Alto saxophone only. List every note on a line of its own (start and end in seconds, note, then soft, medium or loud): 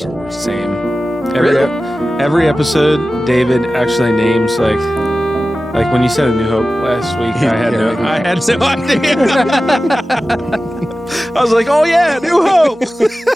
0.04 1.23 D4 medium
1.22 1.61 C4 medium
1.59 1.82 D4 medium
1.80 1.99 F4 medium
1.97 2.34 D#4 medium
2.34 2.56 F4 medium
2.54 2.74 A4 medium
2.73 3.10 G4 medium
3.09 3.31 A4 medium
3.29 3.49 C5 medium
3.47 4.60 A#4 medium
4.58 5.56 G4 medium
5.54 5.73 D#4 medium
5.73 6.14 F4 medium
6.15 6.60 A4 medium
6.58 7.03 G4 medium
7.02 7.48 F4 medium
7.47 7.97 D#4 medium
7.96 8.25 D4 medium
8.24 8.50 A#3 medium
8.48 9.97 C4 medium
10.14 13.32 A#3 medium